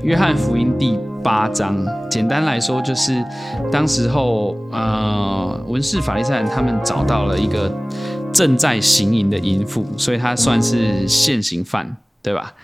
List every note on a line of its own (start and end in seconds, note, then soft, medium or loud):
0.00 0.11 G#4 medium
0.00 0.13 C5 medium
0.08 3.50 C#3 medium
0.08 3.51 G#3 medium
0.13 0.52 C#2 loud
0.13 3.52 D#4 medium
0.13 3.54 F4 medium
0.19 3.55 C5 medium
0.57 0.78 F2 medium
1.43 1.83 D#5 medium
1.87 2.26 F5 medium
2.29 2.68 G5 medium
2.72 2.98 G#5 medium
2.99 3.26 A#5 medium
3.29 3.55 G#5 medium
3.53 4.19 A#1 loud
3.53 5.65 A#2 medium
3.53 5.66 A#3 medium
3.58 5.68 C#4 medium
3.58 5.69 G#4 medium
3.64 5.71 C5 medium
4.85 5.91 G#1 medium
5.95 6.12 C2 medium
5.95 6.14 D#5 medium
5.95 6.14 C6 medium
6.15 6.37 C5 medium
6.15 6.37 G#5 medium
6.38 6.56 A#4 medium
6.38 6.56 G5 medium
6.57 6.78 A#1 medium
6.57 6.81 G#4 medium
6.57 6.80 F5 medium
6.82 7.03 F4 medium
6.82 7.22 C#5 medium
6.95 7.38 C#2 loud
6.95 10.36 C#3 medium
6.95 10.38 G#3 medium
7.01 10.39 D#4 medium
7.01 10.41 F4 medium
7.07 10.42 C5 medium
7.43 7.64 F2 loud
10.38 11.31 A#2 medium
10.38 11.31 A#3 medium
10.43 11.05 A#1 medium
10.43 11.31 C#4 medium
10.43 11.31 G#4 medium
10.50 11.31 C5 medium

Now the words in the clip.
约翰福音第八章，嗯、简单来说就是当时候呃文士法利赛人他们找到了一个正在行淫的淫妇，所以他算是现行犯，对吧？